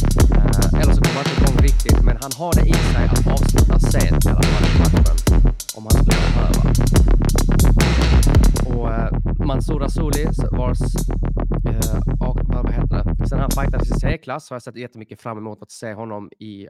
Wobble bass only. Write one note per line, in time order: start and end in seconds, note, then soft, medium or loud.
0.00 0.85 D1 medium
0.83 1.03 E1 medium
1.38 1.57 D1 loud
1.89 2.09 E1 loud
2.52 3.36 E1 medium
3.37 4.23 D1 medium
4.22 4.41 E1 medium
4.43 4.74 D1 loud
4.76 5.05 E2 medium
5.27 5.47 E1 loud
5.90 6.74 E1 medium
6.75 7.61 D1 medium
7.59 7.79 E1 medium
7.80 8.22 B1 medium
8.23 8.64 D1 medium
8.65 14.13 E1 medium